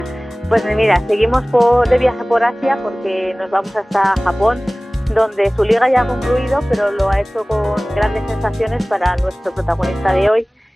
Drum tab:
CC |----------------|----------------|x---------------|----------------|
HH |x-xx-xoxx-xx-xxx|----------------|-xxx-xxxxxxx-xxx|xxxx-xxxxxxx-xxx|
SD |----o-------o---|------------o-oo|----o-------o---|----o-------o---|
BD |-------o--o---o-|----------------|o-----oo--------|------oo------o-|

CC |----------------|
HH |xxxx-xxxxxxx-xxx|
SD |--o-o----o--o---|
BD |------oo--------|